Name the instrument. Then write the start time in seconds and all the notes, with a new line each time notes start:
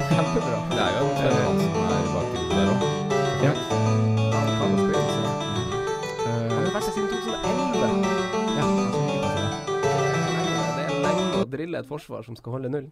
harpsichord
Already playing: E5
0.11 E3 C#4 A5
0.26 B3
0.41 D4
0.71 B2 E4 G5
0.86 D4
1.01 C#3
1.16 C#4
1.30 D3 B3 F#5
1.45 G3
1.60 E3
1.75 A3
1.90 D3 B3
2.05 D4
2.21 B2
2.36 F#4
2.51 G2 E4 G5
2.66 D4
2.81 D3 F#4
3.10 C#3 G4 E5
3.25 F#4
3.40 B2
3.55 E4
3.70 A2 D4 F#5
3.86 B3
4.17 C#4
4.32 A2 D4 E5
4.47 E4
4.62 G2
4.78 G4
4.94 D3 F#4 D5
5.09 E4
5.25 D4
5.41 E4
5.56 F#4
5.72 G4
5.87 A4
6.03 B4
6.19 A4
6.50 G4
6.66 F#4
6.81 A4
6.97 G4
7.12 F#4
7.28 E4
7.44 F#3 D4 F#5
7.59 D4
7.74 A3 F#4
7.89 G3
8.03 F#3 G4 E5
8.18 F#4
8.33 A3
8.48 E4
8.62 G3 D4 D5
8.78 B3
8.93 D3
9.08 C#4
9.23 D4 G5
9.37 E4
9.52 F#5
9.67 G4
9.83 C#3 A4 E5
9.91 F#5
9.98 G4 E5
10.07 F#5
10.14 E3 E5
10.23 F#5
10.28 F#4 E5
10.40 F#5
10.44 E4 E5
10.56 D4 F#5
10.63 E5
10.89 C#4
11.03 F#3 D4 D5
11.18 E4
11.33 G3 C#5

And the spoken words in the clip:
kjempebra. Det er jo en spennende Eh, mann som er bak roret der òg, for så Ja. vidt. Han Carlos Queiroz, ja. Ja. Mm. Han har vært der siden 2011. ja, han kjenner gutta sine. Det er lenge, det. Det er lenge å drille et forsvar som skal holde null.